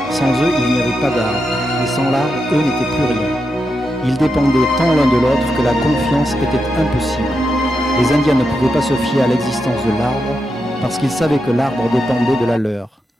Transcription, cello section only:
\new Staff \with { instrumentName = "Cello section" } { \time 12/8 \key b \lydian \tempo 4. = 57 dis'4. eis'4. dis'2~ dis'8 r8 | \key aes \mixolydian c'4. bes4. aes4 bes8 c'4. | bes4. aes4. ges4 aes8 bes4. | }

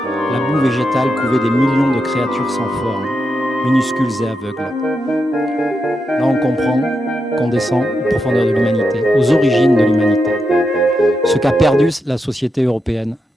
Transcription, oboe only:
\new Staff \with { instrumentName = "Oboe" } { \time 6/8 \key c \minor \tempo 4. = 81 des''4. c''4.~ | c''4. b'4. | ees''2~ ees''16 r8. | \key ees \major g''8 g''8 g''8 aes''8 aes''8 aes''8 |
g''8 g''8 g''8 g''8 g''8 g''8 | ees''8 ees''8 ees''8 ees''8 ees''8 ees''8 | ees''8 ees''8 ees''8 ees''8 ees''8 ees''8 | \key f \dorian aes''8 aes''8 aes''8 aes''8 aes''8 aes''8 | }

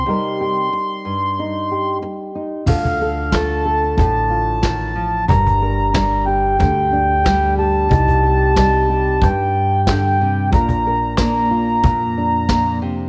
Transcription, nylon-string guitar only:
\new Staff \with { instrumentName = "Nylon-string guitar" } { \time 4/4 \key c \dorian \tempo 4 = 92 << { <g ees' g' bes'>8 g'4. ees'8 g'4 ees'8 | <f' a'>8 a'8 f'8 a'4 f'4. | <d' g' bes'>8 bes'8 d'8 g'4 d'4 g'8 | <ees' g'>8 g'8 ees'8 g'2~ g'8 |
<d' f' bes'>8 bes'8 d'8 f'4 d'4. | } \\ { c4 r8 g,4. r4 | d4 a4 a,4 ees8 f8 | g,4 g4 d4 g4 | c4 g4 g,4 d8 c8 |
bes,4 bes4 bes,4 bes,8 c8 | } >> }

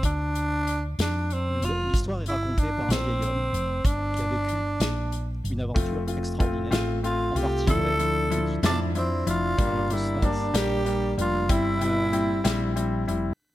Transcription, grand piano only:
\new Staff \with { instrumentName = "Grand piano" } { \time 6/8 \key g \dorian \tempo 4. = 63 r2. | r2. | r2. | <a c' f'>8 <a c' f'>8 <a c' f'>8 <a c' f'>8 <a c' f'>8 <a c' f'>8 |
<f d' e'>8 <f d' e'>8 <f d' e'>8 <f d' e'>8 <f d' e'>8 <f d' e'>8 | <g bes d'>8 <g bes d'>8 <g bes d'>8 <g bes d'>8 <g bes d'>8 <g bes d'>8 | <g c' e'>8 <g c' e'>8 <g c' e'>8 <g c' e'>8 <g c' e'>8 <g c' e'>8 | }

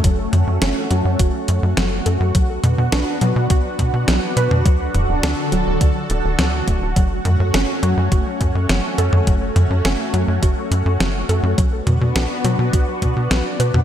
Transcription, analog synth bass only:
\new Staff \with { instrumentName = "Analog synth bass" } { \clef bass \time 4/4 \key fis \minor \tempo 4 = 104 fis,,8 fis,16 fis,16 fis,,16 r16 fis,16 fis,16 fis,,16 r16 fis,16 fis,16 fis,,8 fis,16 fis,16 | b,,8 b,16 b,16 b,,16 r16 b,16 b,16 b,,16 r16 b,16 b,16 b,,16 r16 b,16 b,16 | d,8 d,,16 d,,16 d,16 r16 d,,16 d,,16 d,16 r16 d,,16 d,,16 d,8 d,,16 d,,16 | fis,,8 fis,16 fis,16 fis,,16 r16 fis,16 fis,16 fis,,16 r16 fis,16 fis,16 fis,,16 r16 fis,16 fis,16 |
fis,,8 fis,16 fis,16 fis,,16 r16 fis,16 fis,16 fis,,16 r16 fis,16 fis,16 fis,,8 fis,16 fis,16 | b,,8 b,16 b,16 b,,16 r16 b,16 b,16 b,,16 r16 b,16 b,16 b,,16 r16 b,16 b,16 | }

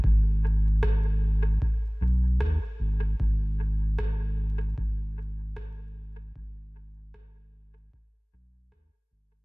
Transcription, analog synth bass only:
\new Staff \with { instrumentName = "Analog synth bass" } { \clef bass \time 4/4 \key gis \minor \tempo 4 = 76 gis,,2 r8 b,,8 dis,8 gis,,8 | gis,,2 gis,,2 | gis,,2 r8 b,,8 dis,8 gis,,8 | }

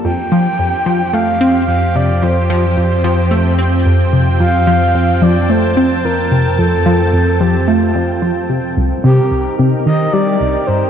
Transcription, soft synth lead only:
\new Staff \with { instrumentName = "Soft synth lead" } { \time 4/4 \key f \mixolydian \tempo 4 = 110 g''2 f''4 f''8 d''8 | c''8 c''2. r8 | f''4. d''8 c''4 bes'4 | a'4. g'8 f'4. r8 |
\key c \minor r8 g'4 r8 ees''8 d''4 c''8 | }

